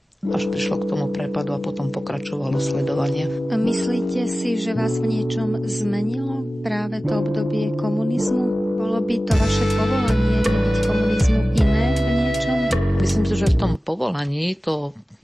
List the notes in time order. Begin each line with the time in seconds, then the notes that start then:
0.23 G3 D4 E4
0.29 A4 B4
2.51 C#3 C#4 D#4 G4
2.55 B4
2.59 E4
3.63 F#3 C#4 E4 G#4 A#4
4.75 B2 B3
4.79 D4 F#4 A4
7.04 D3 D4 E4 F4 C5
8.17 G3 D4 F4 A4 A#4
8.28 B4
9.30 G1 G3 D4 E4 A4 A#4, kick, closed hi-hat, crash
9.34 A4
9.41 B4
9.70 closed hi-hat
10.08 B1 B4, closed hi-hat
10.44 A1 G3 D4 E4 A4, cross-stick, closed hi-hat
10.48 C#5
10.55 D5
10.83 closed hi-hat
11.20 B1, kick, closed hi-hat
11.24 D5
11.57 C#2 C#3 C#4 E4 G4, kick, closed hi-hat
11.61 B4 E5
11.96 closed hi-hat
12.34 B1, closed hi-hat
12.70 F#1 F#3 C#4 E4 G#4, cross-stick, closed hi-hat
12.74 A4
12.80 A#4
13.09 closed hi-hat
13.46 A#1, kick, closed hi-hat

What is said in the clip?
až prišlo k tomu prepadu a potom pokračovalo sledovanie. Myslíte si, že vás v niečom zmenilo práve to obdobie komunizmu? Bolo by to vaše povolanie nebyť komunizmu iné v niečom? Myslím si, že v tom povolaní to,